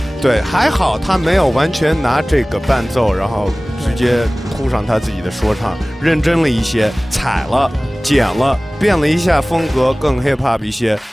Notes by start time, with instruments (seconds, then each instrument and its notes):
Already playing: picked electric bass D#2, steel-string acoustic guitar D#3, clean electric guitar A#3 D4 G4, muted trumpet A#4, lead electric guitar D5
0.00 steel-string acoustic guitar A#3 D4 G4
0.16 steel-string acoustic guitar A#3 D4 G4, hi-hat pedal, open hi-hat
0.36 picked electric bass F2, steel-string acoustic guitar D#3 A#3 D4 G4, lead electric guitar A#4, kick, snare, hi-hat pedal, open hi-hat
0.54 picked electric bass D#2, steel-string acoustic guitar A#3 D4 G4, hi-hat pedal, open hi-hat
0.75 steel-string acoustic guitar D#3 A#3 D4 G4, muted trumpet G4, kick, hi-hat pedal, open hi-hat
0.94 picked electric bass D#2, steel-string acoustic guitar A#3 D4 G4, hi-hat pedal, open hi-hat
1.13 steel-string acoustic guitar D#3 A#3 D4 G4, lead electric guitar C5, kick, snare, hi-hat pedal, open hi-hat
1.32 picked electric bass D#2, clean electric guitar D#3, steel-string acoustic guitar G#3 C4 F4, muted trumpet G#4, kick, hi-hat pedal, open hi-hat
1.51 steel-string acoustic guitar D#3 G#3 C4 F4, lead electric guitar D5, hi-hat pedal, open hi-hat
1.71 steel-string acoustic guitar G#3 C4 F4, hi-hat pedal, open hi-hat
1.90 picked electric bass D#2, steel-string acoustic guitar D#3 G#3 C4 F4, clean electric guitar G#4, lead electric guitar C5, kick, snare, hi-hat pedal, open hi-hat
2.10 picked electric bass F2, steel-string acoustic guitar G#3 C4 F4, hi-hat pedal, open hi-hat
2.29 steel-string acoustic guitar D#3 G#3 C4 F4, lead electric guitar D5, kick, hi-hat pedal, open hi-hat
2.49 picked electric bass D#2, steel-string acoustic guitar G#3 C4 F4, hi-hat pedal, open hi-hat
2.68 steel-string acoustic guitar D#3 G#3 C4 F4, lead electric guitar C5, kick, snare, hi-hat pedal, open hi-hat
2.87 picked electric bass D#1, steel-string acoustic guitar G#3 C4 F4, hi-hat pedal, open hi-hat
3.07 picked electric bass F#1, steel-string acoustic guitar F#2 C#3 E3 A#3 E4, muted trumpet F#4, lead electric guitar A#4, kick, hi-hat pedal, open hi-hat
3.26 steel-string acoustic guitar E3 A#3 E4, clean electric guitar C#4, hi-hat pedal, open hi-hat
3.45 picked electric bass G#1, steel-string acoustic guitar F#2 C#3 E3 A#3 E4, clean electric guitar F#4, kick, snare, hi-hat pedal, open hi-hat
3.65 picked electric bass F#1, steel-string acoustic guitar E3 A#3 E4, clean electric guitar C#4, hi-hat pedal, open hi-hat
3.85 steel-string acoustic guitar C#3 E3 A#3 E4, kick, hi-hat pedal, open hi-hat
4.05 picked electric bass F#1, steel-string acoustic guitar E3 A#3 E4, clean electric guitar C#4, hi-hat pedal, open hi-hat
4.24 steel-string acoustic guitar F#2 C#3 E3 A#3 E4, muted trumpet E4, kick, snare
4.36 snare
4.44 picked electric bass G#1, steel-string acoustic guitar E3 A#3 E4, clean electric guitar C#4, muted trumpet E4, snare
4.54 snare
4.64 picked electric bass B1, steel-string acoustic guitar B2 F#3 B3 D#4, lead electric guitar B4, kick, closed hi-hat
4.82 steel-string acoustic guitar F#3 B3 D#4, open hi-hat
4.94 lead electric guitar D#5
5.02 picked electric bass C#2, steel-string acoustic guitar B2 F#3 B3 D#4, clean electric guitar F#4, kick, snare, closed hi-hat
5.22 picked electric bass B1, steel-string acoustic guitar F#3 B3 D#4, clean electric guitar C#4, lead electric guitar C#5, open hi-hat
5.33 clean electric guitar D#4
5.42 steel-string acoustic guitar B2 F#3 B3 D#4, lead electric guitar B4, kick, closed hi-hat
5.61 picked electric bass B1, steel-string acoustic guitar F#3 B3 D#4, clean electric guitar F#4, open hi-hat
5.72 lead electric guitar A#4
5.80 steel-string acoustic guitar B2 F#3 B3 D#4, kick, snare, closed hi-hat
6.00 picked electric bass A#1, steel-string acoustic guitar F#3 B3 D#4, clean electric guitar F#4, lead electric guitar B4, open hi-hat
6.20 picked electric bass B1, steel-string acoustic guitar B2 F#3 B3 D#4, kick, closed hi-hat
6.38 steel-string acoustic guitar F#3 B3 D#4, open hi-hat
6.57 picked electric bass C#2, steel-string acoustic guitar B2 F#3 B3 D#4, clean electric guitar F#4, kick, snare, closed hi-hat
6.77 picked electric bass B1, steel-string acoustic guitar F#3 B3 D#4, open hi-hat
6.96 steel-string acoustic guitar B2 F#3 B3 D#4, kick, closed hi-hat
7.16 picked electric bass B1, steel-string acoustic guitar F#3 B3 D#4, clean electric guitar F#4, open hi-hat
7.35 steel-string acoustic guitar B2 F#3 B3 D#4, kick, snare, closed hi-hat
7.55 picked electric bass F#1, steel-string acoustic guitar F#3 B3 D#4, clean electric guitar F#4, open hi-hat
7.74 picked electric bass G#1, steel-string acoustic guitar G#2 D#3 G#3 C4 D#4, lead electric guitar C5, kick, closed hi-hat
7.94 steel-string acoustic guitar G#3 C4 D#4, open hi-hat
8.04 lead electric guitar G#4
8.13 picked electric bass A#1, steel-string acoustic guitar D#3 G#3 C4 D#4, clean electric guitar G#4, kick, snare, closed hi-hat
8.31 picked electric bass G#1, steel-string acoustic guitar C4 D#4, lead electric guitar A#4, open hi-hat
8.36 steel-string acoustic guitar G#3
8.52 steel-string acoustic guitar G#2 D#3 G#3 C4 D#4, lead electric guitar C5, kick, closed hi-hat
8.71 picked electric bass G#1, steel-string acoustic guitar C4 D#4, clean electric guitar G#4, open hi-hat
8.76 steel-string acoustic guitar G#3
8.81 lead electric guitar D5
8.91 steel-string acoustic guitar D#3 G#3 C4 D#4, kick, snare
9.11 picked electric bass G1, steel-string acoustic guitar G#3 C4 D#4, clean electric guitar G#4, lead electric guitar C5, open hi-hat
9.30 picked electric bass G#1, steel-string acoustic guitar G#2 D#3 G#3 C4 D#4, kick, closed hi-hat
9.50 steel-string acoustic guitar G#3 C4 D#4, open hi-hat
9.69 steel-string acoustic guitar D#3 G#3 C4 D#4, clean electric guitar G#4, kick, snare, closed hi-hat
9.88 picked electric bass G#1, steel-string acoustic guitar G#3 C4 D#4, open hi-hat
10.07 steel-string acoustic guitar G#2 D#3 G#3 C4 D#4, kick, closed hi-hat
10.27 picked electric bass G1, steel-string acoustic guitar D#4, clean electric guitar G#4, open hi-hat